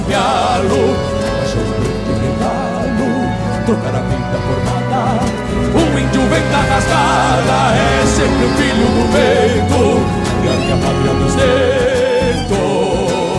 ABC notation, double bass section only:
X:1
M:4/4
L:1/8
Q:1/4=62
K:F#m
V:1 name="Double bass section" clef=bass
F,,,2 G,,,2 A,,,4 | B,,,4 ^B,,,4 | C,,2 F,,,2 ^E,,,4 |]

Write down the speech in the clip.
pialo. Achou um grande regalo, trocar a vida por nada. Um índio venta rasgada, é sempre um filho do vento, que ergue a pátria nos dedos.